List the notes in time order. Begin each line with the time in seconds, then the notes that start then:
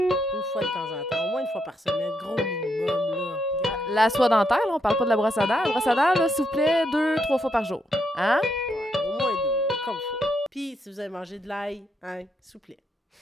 Already playing: F#4
0.11 C#5
0.62 B4
1.12 E5
1.88 D5
2.39 B4
2.63 A4
2.88 D5
3.13 C#5
3.65 B4
4.15 D5
4.90 C#5
5.41 B4
5.65 A4
5.91 C#5
6.16 C#5
6.67 B4
7.17 E5
7.93 D5
8.43 B4
8.69 A4
8.94 D5
9.20 C#5
9.70 B4
10.22 D5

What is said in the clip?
Une fois de temps en temps, au moins une fois par semaine, gros minimum, là. Gang. La soie dentaire, là, on parle pas de la brosse à dents. La brosse à dents, là, s'il vous plaît, deux, trois fois par jour. Hein? Ouais, au moins deux, comme faut. Puis, si vous avez mangé de l'ail, hein, s'il vous plaît.